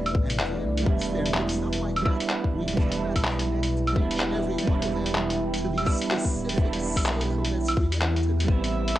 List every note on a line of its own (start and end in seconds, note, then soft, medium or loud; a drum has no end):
0.00 0.14 E1 medium
0.00 0.11 G3 medium
0.00 0.86 A3 medium
0.00 0.12 B3 medium
0.00 0.13 C4 medium
0.00 0.14 E4 loud
0.00 0.85 E4 medium
0.00 8.48 B4 medium
0.00 2.34 D5 medium
0.06 closed hi-hat soft
0.06 claves medium
0.15 0.41 A1 medium
0.15 kick loud
0.30 closed hi-hat medium
0.39 0.64 E1 medium
0.39 clap loud
0.63 0.85 C2 medium
0.77 closed hi-hat soft
0.82 2.00 G3 medium
0.82 2.02 B3 medium
0.86 2.04 E1 medium
0.86 2.04 D4 medium
0.86 8.99 E4 medium
0.86 2.05 E4 loud
0.86 kick loud
1.01 8.99 E5 medium
1.01 closed hi-hat soft
1.26 closed hi-hat soft
1.34 clap loud
1.49 closed hi-hat soft
1.73 closed hi-hat soft
1.96 closed hi-hat soft
1.96 claves medium
2.02 2.72 G3 medium
2.02 2.74 B3 medium
2.02 claves medium
2.06 2.75 D4 medium
2.06 2.77 E4 medium
2.06 kick loud
2.20 8.99 G5 medium
2.20 closed hi-hat soft
2.29 clap medium
2.44 kick medium
2.53 2.76 D1 loud
2.68 closed hi-hat soft
2.73 3.91 G3 medium
2.73 3.93 B3 medium
2.77 3.17 E1 medium
2.77 3.94 D4 medium
2.77 3.96 E4 loud
2.77 kick loud
2.92 closed hi-hat soft
3.16 3.95 B1 medium
3.16 kick medium
3.16 closed hi-hat soft
3.16 claves soft
3.25 clap loud
3.39 closed hi-hat soft
3.63 closed hi-hat soft
3.87 closed hi-hat soft
3.87 claves medium
3.92 4.57 E1 medium
3.92 4.62 G3 medium
3.92 4.64 B3 medium
3.92 kick medium
3.97 4.66 D4 medium
3.97 4.67 E4 medium
4.11 closed hi-hat medium
4.20 clap medium
4.58 closed hi-hat medium
4.63 5.81 G3 medium
4.63 5.83 B3 medium
4.67 5.85 E1 loud
4.67 5.85 D4 medium
4.67 5.86 E4 loud
4.67 kick loud
4.82 closed hi-hat soft
5.06 closed hi-hat soft
5.15 clap loud
5.30 closed hi-hat soft
5.54 closed hi-hat medium
5.78 closed hi-hat soft
5.78 claves medium
5.82 6.52 G3 medium
5.82 6.54 B3 medium
5.86 6.56 D4 medium
5.86 6.58 E4 medium
5.86 kick medium
5.86 claves medium
6.01 closed hi-hat soft
6.10 clap medium
6.25 kick medium
6.34 6.57 D1 loud
6.49 closed hi-hat medium
6.53 7.72 G3 medium
6.53 7.74 B3 medium
6.58 6.98 E1 loud
6.58 7.75 D4 medium
6.58 7.76 E4 loud
6.58 kick loud
6.73 closed hi-hat soft
6.96 7.76 B1 medium
6.96 kick medium
6.96 closed hi-hat medium
6.96 claves soft
7.06 clap medium
7.21 closed hi-hat soft
7.45 closed hi-hat medium
7.68 closed hi-hat soft
7.68 claves medium
7.77 8.47 E2 medium
7.77 kick medium
7.92 closed hi-hat medium
8.01 clap loud
8.16 closed hi-hat soft
8.40 closed hi-hat medium
8.44 8.99 G3 medium
8.44 8.99 B3 medium
8.48 8.99 A1 medium
8.48 8.99 A3 medium
8.48 8.99 C4 medium
8.48 8.99 E4 loud
8.48 8.99 E5 medium
8.48 kick loud
8.64 closed hi-hat soft
8.88 closed hi-hat medium